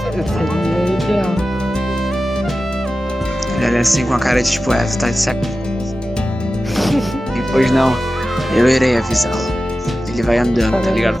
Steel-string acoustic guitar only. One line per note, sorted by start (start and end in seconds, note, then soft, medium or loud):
0.00 0.27 A2 medium
0.00 0.12 G3 medium
0.00 0.64 C4 medium
0.00 0.28 E4 medium
0.12 0.50 G3 soft
0.28 1.38 A2 medium
0.28 1.76 E4 medium
0.50 0.87 G3 medium
0.65 1.01 C4 medium
0.87 1.23 G3 medium
1.02 2.13 C4 medium
1.24 1.60 G3 medium
1.39 1.74 C3 medium
1.60 1.97 G3 medium
1.75 3.22 C3 medium
1.75 3.25 E4 medium
1.98 2.35 G3 medium
2.13 2.50 C4 medium
2.36 2.72 G3 medium
2.50 2.87 C4 medium
2.72 3.09 G3 medium
2.87 3.61 C4 medium
3.10 3.47 G3 medium
3.25 4.71 E4 medium
3.47 3.83 G3 medium
3.61 3.97 C4 soft
3.83 4.18 G3 medium
3.97 4.33 C4 medium
4.19 4.56 G3 medium
4.34 5.05 C4 medium
4.56 4.92 G3 medium
4.70 6.15 A2 medium
4.70 6.16 E4 medium
4.92 5.28 G3 medium
5.06 5.43 C4 medium
5.29 5.63 G3 medium
5.43 5.79 C4 medium
5.64 6.01 G3 medium
5.80 6.54 C4 medium
6.02 6.39 G3 medium
6.17 7.64 A2 medium
6.17 7.63 E4 medium
6.40 6.74 G3 medium
6.54 6.90 C4 medium
6.75 7.10 G3 medium
6.90 7.26 C4 medium
7.12 7.47 G3 medium
7.26 8.00 C4 medium
7.48 7.72 G3 medium
7.62 9.09 F2 medium
7.62 9.10 F4 medium
7.86 8.22 A3 medium
8.01 8.36 C4 medium
8.23 8.59 A3 medium
8.37 8.73 C4 medium
8.59 8.96 A3 medium
8.74 9.47 C4 medium
8.96 9.33 A3 soft
9.10 10.59 F2 medium
9.10 10.59 F4 medium
9.33 9.69 A3 medium
9.47 9.84 C4 medium
9.69 10.07 A3 medium
9.85 10.23 C4 medium
10.07 10.44 A3 medium
10.23 10.97 C4 medium
10.44 10.82 A3 medium
10.61 11.17 A2 medium
10.61 11.17 E4 medium
10.83 11.17 G3 medium
10.98 11.17 C4 medium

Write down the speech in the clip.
Seria ideal. Ele olha assim com a cara de tipo, é, tá de sac... Pois não, eu irei avisá-lo. Ele vai andando, tá ligado?